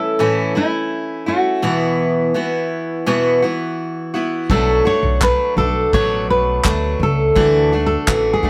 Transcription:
Already playing: steel-string acoustic guitar E3 A3 C#4 E4, nylon-string guitar A4
0.19 steel-string acoustic guitar A2 E3 A3 C#4 E4
0.55 steel-string acoustic guitar A3 C#4 E4, nylon-string guitar E4
1.26 steel-string acoustic guitar A3 C#4 E4, nylon-string guitar F#4
1.62 steel-string acoustic guitar E2 B2 E3 B3 E4 F#4
2.34 steel-string acoustic guitar E3 B3 E4 F#4
3.06 steel-string acoustic guitar E2 B2 E3 B3 E4 F#4
3.42 steel-string acoustic guitar E3 B3 E4 F#4
4.14 steel-string acoustic guitar E3 B3 E4 F#4
4.50 upright bass B1, steel-string acoustic guitar B2 F#3 A3 D4 F#4, nylon-string guitar A4, kick
4.85 steel-string acoustic guitar A3 D4 F#4, nylon-string guitar C#5
5.03 upright bass B1
5.21 steel-string acoustic guitar F#3 A3 D4 F#4, nylon-string guitar B4, kick, clap
5.57 upright bass B1, steel-string acoustic guitar A3 D4 F#4, nylon-string guitar A4
5.93 upright bass A1, steel-string acoustic guitar B2 F#3 A3 D4 F#4, nylon-string guitar C#5, kick
6.29 upright bass B1, nylon-string guitar B4
6.64 upright bass D2, steel-string acoustic guitar F#3 A3 D4 F#4, kick, clap
7.00 upright bass C#2, nylon-string guitar A4
7.35 upright bass D2, steel-string acoustic guitar D3 E3 A3 D4 F#4, kick
7.72 steel-string acoustic guitar A3 D4 F#4
7.87 nylon-string guitar A4
8.08 upright bass A1, steel-string acoustic guitar E3 A3 D4 F#4, kick, clap
8.34 nylon-string guitar G#4
8.43 upright bass B1, steel-string acoustic guitar A3 D4 F#4

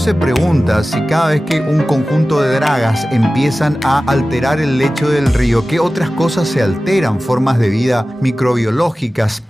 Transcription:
Already playing: picked electric bass F2, analog synth pad D#3 G#3 C4 F4, analog polysynth F4, grand piano C5
0.21 analog polysynth G#3 D#4 F4
0.36 picked electric bass F2, finger snap
0.92 analog polysynth D#3 G#3 C4 G4, analog synth pad G#3 G4, grand piano F5
1.50 grand piano D#5, finger snap
1.79 analog polysynth D#3 G#3 C4 G4, grand piano C#5
2.08 grand piano C5
2.37 grand piano D#5
2.52 analog polysynth D#3 G#3 C4 G4
2.65 grand piano F5, finger snap
2.94 grand piano G5
3.23 analog synth pad E2 C#3 A#3 E4, analog polysynth E3 A#3 C#4 E4, grand piano G#5
3.82 finger snap
4.11 analog polysynth E3 A#3 C#4 E4
4.83 analog polysynth E3 A#3 C#4 E4
4.98 finger snap
5.26 analog synth pad D#3 G#3 C4 G4, analog polysynth G#3 C4 G4, kick, crash

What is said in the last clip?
se pregunta si cada vez que un conjunto de dragas empiezan a alterar el lecho del río, ¿qué otras cosas se alteran? Formas de vida microbiológicas.